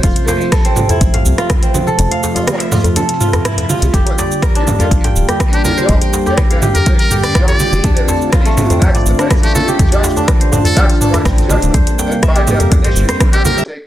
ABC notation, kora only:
X:1
M:4/4
L:1/16
Q:1/4=123
K:Gdor
V:1 name="Kora"
F z c z A C z E z f z F z C z A | z f z F z e F z A z F z E z F z | G z d z B D z F z g z G z D z c | z g z G z f G z B z G z F z G z |
D z A z F A, z C z d z D z A, z G | z d z D z c D z F z D z C z D z | c z g z e G z B z c z c z G z e |]